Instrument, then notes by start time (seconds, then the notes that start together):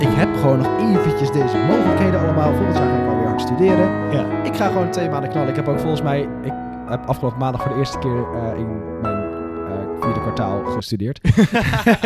grand piano
0.05 G#1 G#2 E4
0.36 B4
0.64 F#4 B5
0.95 G#4 E6
1.27 B5
1.41 F#4
1.54 E4 E5
1.71 C#4
1.86 F#1 F#2 D#4
2.17 B4
2.46 B3 A5
2.62 D#4
2.76 F#4 D#6
3.07 B5
3.37 A5
3.68 G#1 G#2 D#4
4.02 B4
4.30 E4 E5 G#5
4.65 A2 F#4
5.01 C#5
5.35 E4 E5 F#5
5.74 B1 B3
6.12 B4
6.50 F#5
6.87 D#6
7.23 B5
7.60 C#5 F#5 C#6
7.93 E2 B4 B5
8.14 G#4
8.32 E4
8.51 G#4
8.69 E4
8.88 B3
9.05 G#4 E5 E6
9.23 E4
9.40 B3
9.57 G#4
9.73 A4
9.88 G#4
10.02 D#2 C#5 C#6
10.20 F#4
10.35 B3
10.50 F#4
10.65 B3 B4 B5